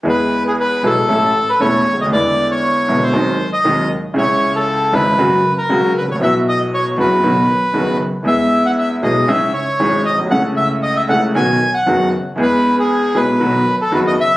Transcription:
<<
  \new Staff \with { instrumentName = "Bandoneon" } { \time 4/4 \key e \major \tempo 4 = 117 b'8. gis'16 b'8 a'4~ a'16 b'16 cis''8. dis''16 | d''8. cis''4 c''4 dis''8. r8 | cis''8. a'8. b'4~ b'16 ais'8. b'16 cis''16 | e''8 dis''8 cis''8 b'2 r8 |
e''8. fis''16 e''8 dis''8 e''8 cis''4 dis''8 | fis''8 e''8 dis''16 e''16 fis''8 gis''8. fis''8. r8 | b'8. gis'8. b'4~ b'16 a'16 b'16 dis''16 e''8 | }
  \new Staff \with { instrumentName = "Grand piano" } { \clef bass \time 4/4 \key e \major <e, e gis b gis'>4. <b,, b, e gis b gis'>8 <a,, a, e a cis' a'>8 r8 <e,, e, e a cis' a'>8 r32 cis,32 d,32 dis,32 | <e, d e gis b e'>4. <b,, b, d gis b e'>8 <dis, bis, dis fis gis dis'>8 r8 <dis, bis, dis fis gis dis'>8 r8 | <cis, cis e e'>4. <gis,, gis, cis e gis e'>8 <fis, cis fis ais fis'>8 r8 <cis, cis fis ais fis'>8 r32 gis,,32 a,,32 ais,,32 | <b,, b, e fis b fis'>4. <fis,, fis, e fis b fis'>8 <b,, b, dis fis b fis'>8 r8 <fis,, fis, dis fis b fis'>8 r8 |
<e, e gis b gis'>4. <b,, b, e gis b gis'>8 <cis, cis e cis' dis' gis'>8 r8 <gis,, gis, e cis' dis' gis'>8 r32 ais,,32 b,,32 c,32 | <cis, cis e a cis' a'>4. <cis, cis e a cis' a'>8 <b,, b, dis fis b fis'>8 r8 <fis,, fis, dis fis b fis'>8 r8 | <e, e gis b gis'>4. <b,, b, e gis b gis'>8 <b,, b, dis fis b fis'>8 r8 <fis,, fis, dis fis b fis'>8 r8 | }
  \new Staff \with { instrumentName = "Upright bass" } { \clef bass \time 4/4 \key e \major e,4~ e,16. r32 b,,16. r32 a,,16. r8 r32 e,,16. r16 cis,32 d,32 dis,32 | e,4~ e,16. r32 b,,16. r32 dis,16. r8 r32 dis,16. r8 r32 | cis,4~ cis,16. r32 gis,,16. r32 fis,,16. r8 r32 cis,16. r16 gis,,32 a,,32 ais,,32 | b,,4~ b,,16. r32 fis,,16. r32 b,,16. r8 r32 fis,,16. r8 r32 |
e,4~ e,16. r32 b,,16. r32 cis,16. r8 r32 gis,,16. r16 ais,,32 b,,32 c,32 | cis,4~ cis,16. r32 cis,16. r32 b,,16. r8 r32 fis,,16. r8 r32 | e,4~ e,16. r32 b,,16. r32 b,,16. r8 r32 fis,,16. r8 r32 | }
>>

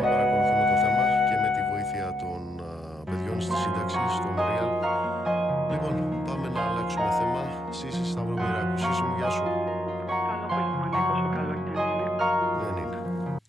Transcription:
<<
  \new Staff \with { instrumentName = "Flute" } { \time 6/8 \key ges \lydian \tempo 4. = 46 ges''2~ ges''16 r8. | r2. | r2. | r2. |
r2. | }
  \new Staff \with { instrumentName = "Harp" } { \time 6/8 \key ges \lydian << { <ees'' fis''>2.~ | <ees'' fis''>8 c'''8 des'''8 ees'''8 f'''8 ees'''8~ | ees'''4 c'''8 bes''4. | ges'''8 f'''8 ees'''4 des'''8 c'''8 |
des'''4 ees'''8 f'''4. | } \\ { ces''2. | r8 <c'' f'' aes''>8 <des'' ges'' bes''>8 <ees'' aes'' c'''>8 <f'' bes'' des'''>8 <ees'' aes'' c'''>8~ | <ees'' aes'' c'''>4 <c'' f'' aes''>8 <bes' ees'' ges''>4. | <ges'' c''' ees'''>8 <f'' bes'' des'''>8 <ees'' aes'' c'''>4 <des'' ges'' bes''>8 <c'' f'' aes''>8 |
<des'' ges'' bes''>4 <ees'' aes'' c'''>8 <f'' bes'' des'''>4. | } >> }
  \new Staff \with { instrumentName = "Harp" } { \time 6/8 \key ges \lydian << { r2. | ges,16 f16 bes16 des'16 aes'16 f'16 bes'16 f'16 des'16 bes16 f16 des16 | ees,16 f16 bes16 des'16 aes'16 f'16 aes'16 f'16 des'16 bes16 f16 bes,16 | ges,16 f16 bes16 des'16 aes'16 f'16 bes'16 f'16 des'16 bes16 f16 des16 |
ges,16 f16 bes16 des'16 aes'16 f'16 bes'16 f'16 des'16 bes16 f16 des16 | } \\ { <des, fis aes ces' des' ges'>2.~ | <des, fis aes ces' des' ges'>2.~ | <des, fis aes ces' des' ges'>2. | r2. |
r2. | } >> }
>>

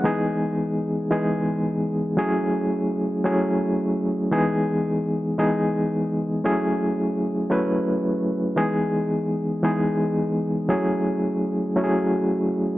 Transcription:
\new Staff \with { instrumentName = "Reed electric piano" } { \time 4/4 \key e \major \tempo 4 = 113 <e gis b dis' gis'>4. r8 <e gis b dis' gis'>4. r8 | <fis a cis' e' gis'>4. r8 <fis a cis' e' gis'>4. r8 | <e gis b dis' gis'>4. r8 <e gis b dis' gis'>4. r8 | <fis a cis' e' gis'>4. r8 <fis a cis' e' b'>4. r8 |
<e gis b dis' gis'>4. r8 <e gis b dis' gis'>4. r8 | <fis a cis' e' gis'>4. r8 <fis a cis' e' fis' gis'>4. r8 | }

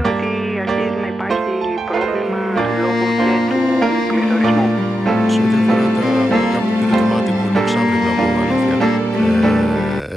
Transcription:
<<
  \new Staff \with { instrumentName = "String section" } { \time 4/4 \key bes \major \tempo 4 = 96 << { r1 | <f' bes''>1 | <g' a''>1~ | <g' a''>1 | } \\ { r1 | d''1 | <a' c'' f''>1 | <bes, a' d''>1 | } >> }
  \new Staff \with { instrumentName = "Grand piano" } { \time 4/4 \key bes \major << { g,4. r4 a''16 g''16 f''16 ees''8. | bes,4. r2 r8 | a,4. r2 r8 | bes,4. r2 r8 | } \\ { <bes g' d''>4 <bes g' d''>4 <a f' c''>4 <a f' ces'' c''>4 | <bes d' f' d''>4 <bes d' f' c''>4 <bes d' f' bes'>4 <bes, d' f' d''>4 | <g c' f' a'>4 <g c' f' a'>4 <g c' f' a'>4 <g c' f' c''>4 | <g bes d' a'>4 <g bes d' f'>4 <g bes d' a'>4 <bes, g d' a'>4 | } >> }
  \new Staff \with { instrumentName = "Cello" } { \time 4/4 \key bes \major r2. r8 g8 | bes4. c'8 bes8 a4 g8 | a4. c'8 bes8 a4 g8 | bes4. c'8 bes8 a4 g8 | }
>>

